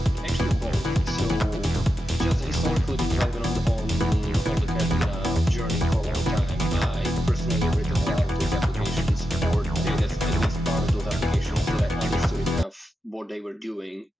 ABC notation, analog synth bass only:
X:1
M:4/4
L:1/16
Q:1/4=133
K:Ephr
V:1 name="Analog synth bass" clef=bass
z E,,, F,,, E,,, z E,,, E,,, E,,, z F,,, F,,, F,,, z E,,, E,,, E,,, | z E,,, E,,, E,,, z E,,, E,,, E,,, z G,,, G,,, G,,, z E,,, E,,, E,,, | z E,,, F,,, E,,, z E,,, E,,, E,,, z E,,, E,,, E,,, z E,,, E,,, E,, | z E,,, E,,, E,,, z E,,, E,,, E,,, z G,,, G,,, G,,, z E,,, E,,, E,,, |
z E,,, F,,, E,,, z E,,, E,,, E,,, z E,,, G,,, G,,, z E,,, E,,, E,,, | z E,,, E,,, E,,, z E,,, E,,, E,,, z G,,, G,,, G,,, z E,,, E,,, E,,, | z E,,, F,,, E,,, z E,,, E,,, E,,, z E,,, E,,, E,,, z E,,, E,,, E,, |]